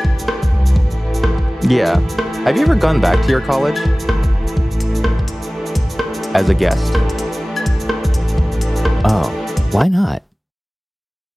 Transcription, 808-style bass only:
0, 0, Header, 1, 2, 480
1, 0, Start_track
1, 0, Tempo, 476190
1, 768, Time_signature, 4, 2, 24, 8
1, 9898, End_track
2, 0, Start_track
2, 0, Title_t, "808-style bass"
2, 0, Program_c, 0, 38
2, 525, Note_on_c, 0, 36, 96
2, 752, Note_off_c, 0, 36, 0
2, 768, Note_on_c, 0, 33, 97
2, 1236, Note_off_c, 0, 33, 0
2, 1246, Note_on_c, 0, 33, 86
2, 1383, Note_off_c, 0, 33, 0
2, 1963, Note_on_c, 0, 33, 80
2, 2101, Note_off_c, 0, 33, 0
2, 2684, Note_on_c, 0, 33, 95
2, 3154, Note_off_c, 0, 33, 0
2, 3165, Note_on_c, 0, 33, 84
2, 3302, Note_off_c, 0, 33, 0
2, 4121, Note_on_c, 0, 31, 96
2, 4260, Note_off_c, 0, 31, 0
2, 4361, Note_on_c, 0, 28, 97
2, 4500, Note_off_c, 0, 28, 0
2, 4604, Note_on_c, 0, 33, 95
2, 5074, Note_off_c, 0, 33, 0
2, 5089, Note_on_c, 0, 33, 85
2, 5224, Note_off_c, 0, 33, 0
2, 5805, Note_on_c, 0, 33, 77
2, 5942, Note_off_c, 0, 33, 0
2, 6524, Note_on_c, 0, 33, 97
2, 6994, Note_off_c, 0, 33, 0
2, 7007, Note_on_c, 0, 33, 86
2, 7143, Note_off_c, 0, 33, 0
2, 8205, Note_on_c, 0, 33, 92
2, 8432, Note_off_c, 0, 33, 0
2, 8446, Note_on_c, 0, 33, 92
2, 8915, Note_off_c, 0, 33, 0
2, 8928, Note_on_c, 0, 33, 87
2, 9064, Note_off_c, 0, 33, 0
2, 9648, Note_on_c, 0, 33, 77
2, 9784, Note_off_c, 0, 33, 0
2, 9898, End_track
0, 0, End_of_file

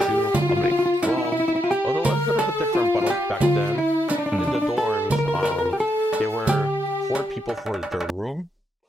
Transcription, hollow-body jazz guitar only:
0, 0, Header, 1, 2, 480
1, 0, Start_track
1, 0, Tempo, 680272
1, 1445, Time_signature, 9, 3, 24, 8
1, 5716, End_track
2, 0, Start_track
2, 0, Title_t, "Hollow-body jazz guitar"
2, 0, Program_c, 0, 26
2, 3, Note_on_c, 0, 67, 98
2, 242, Note_on_c, 0, 65, 82
2, 251, Note_off_c, 0, 67, 0
2, 286, Note_off_c, 0, 65, 0
2, 294, Note_on_c, 0, 65, 62
2, 340, Note_off_c, 0, 65, 0
2, 349, Note_on_c, 0, 65, 76
2, 393, Note_off_c, 0, 65, 0
2, 401, Note_on_c, 0, 65, 68
2, 443, Note_off_c, 0, 65, 0
2, 452, Note_on_c, 0, 65, 73
2, 497, Note_off_c, 0, 65, 0
2, 506, Note_on_c, 0, 65, 67
2, 548, Note_off_c, 0, 65, 0
2, 556, Note_on_c, 0, 65, 75
2, 596, Note_off_c, 0, 65, 0
2, 604, Note_on_c, 0, 65, 73
2, 664, Note_off_c, 0, 65, 0
2, 726, Note_on_c, 0, 64, 95
2, 760, Note_off_c, 0, 64, 0
2, 768, Note_on_c, 0, 64, 68
2, 823, Note_off_c, 0, 64, 0
2, 831, Note_on_c, 0, 64, 75
2, 872, Note_off_c, 0, 64, 0
2, 881, Note_on_c, 0, 64, 62
2, 924, Note_off_c, 0, 64, 0
2, 933, Note_on_c, 0, 64, 75
2, 978, Note_off_c, 0, 64, 0
2, 986, Note_on_c, 0, 64, 65
2, 1036, Note_off_c, 0, 64, 0
2, 1044, Note_on_c, 0, 64, 81
2, 1091, Note_off_c, 0, 64, 0
2, 1099, Note_on_c, 0, 64, 63
2, 1151, Note_off_c, 0, 64, 0
2, 1155, Note_on_c, 0, 65, 70
2, 1205, Note_off_c, 0, 65, 0
2, 1205, Note_on_c, 0, 67, 97
2, 1447, Note_off_c, 0, 67, 0
2, 1450, Note_on_c, 0, 70, 104
2, 1681, Note_off_c, 0, 70, 0
2, 1684, Note_on_c, 0, 69, 98
2, 1932, Note_off_c, 0, 69, 0
2, 1940, Note_on_c, 0, 65, 85
2, 2119, Note_off_c, 0, 65, 0
2, 2128, Note_on_c, 0, 65, 68
2, 2171, Note_off_c, 0, 65, 0
2, 2189, Note_on_c, 0, 67, 101
2, 2419, Note_on_c, 0, 65, 88
2, 2424, Note_off_c, 0, 67, 0
2, 2659, Note_off_c, 0, 65, 0
2, 2668, Note_on_c, 0, 64, 86
2, 2897, Note_off_c, 0, 64, 0
2, 2900, Note_on_c, 0, 62, 81
2, 2942, Note_off_c, 0, 62, 0
2, 2951, Note_on_c, 0, 62, 65
2, 2994, Note_off_c, 0, 62, 0
2, 3006, Note_on_c, 0, 62, 75
2, 3041, Note_off_c, 0, 62, 0
2, 3050, Note_on_c, 0, 62, 61
2, 3087, Note_off_c, 0, 62, 0
2, 3096, Note_on_c, 0, 62, 66
2, 3145, Note_off_c, 0, 62, 0
2, 3157, Note_on_c, 0, 62, 68
2, 3200, Note_off_c, 0, 62, 0
2, 3209, Note_on_c, 0, 62, 71
2, 3251, Note_off_c, 0, 62, 0
2, 3259, Note_on_c, 0, 62, 60
2, 3306, Note_off_c, 0, 62, 0
2, 3372, Note_on_c, 0, 69, 92
2, 3592, Note_off_c, 0, 69, 0
2, 3614, Note_on_c, 0, 70, 97
2, 3650, Note_off_c, 0, 70, 0
2, 3659, Note_on_c, 0, 70, 68
2, 3713, Note_off_c, 0, 70, 0
2, 3725, Note_on_c, 0, 70, 76
2, 3767, Note_off_c, 0, 70, 0
2, 3775, Note_on_c, 0, 70, 70
2, 3821, Note_off_c, 0, 70, 0
2, 3830, Note_on_c, 0, 70, 83
2, 3877, Note_off_c, 0, 70, 0
2, 3890, Note_on_c, 0, 70, 73
2, 3933, Note_off_c, 0, 70, 0
2, 3941, Note_on_c, 0, 70, 81
2, 3982, Note_off_c, 0, 70, 0
2, 3990, Note_on_c, 0, 70, 75
2, 4037, Note_off_c, 0, 70, 0
2, 4043, Note_on_c, 0, 67, 66
2, 4088, Note_off_c, 0, 67, 0
2, 4094, Note_on_c, 0, 69, 82
2, 4579, Note_off_c, 0, 69, 0
2, 4582, Note_on_c, 0, 67, 75
2, 5265, Note_off_c, 0, 67, 0
2, 5716, End_track
0, 0, End_of_file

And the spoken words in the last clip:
aren't you? I mean, well, well, it was a little bit different, but back then in Mhm. the dorms, um, there were four people for the dorm room.